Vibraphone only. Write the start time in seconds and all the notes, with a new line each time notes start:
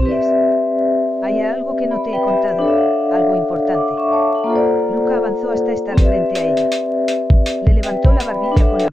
0.00 C4 G4
0.06 B4 D5
0.12 E5
1.91 D5 B5
2.13 B4 G5
2.28 G4 E5
2.50 D5
2.59 D4 A4
2.65 C#5 E5
2.70 F5
2.77 F#5
3.75 F#5 D6
3.97 E5 C#6
4.12 C#5 A5
4.35 A4 F#5
4.44 A#3 F4
4.50 A4 C5
4.55 D5
5.92 C4 G4
5.99 B4 D5
6.04 E5
7.83 B4 G5
8.05 D5 B5
8.43 B4 G5
8.52 D4 A4
8.57 C#5 E5
8.63 F#5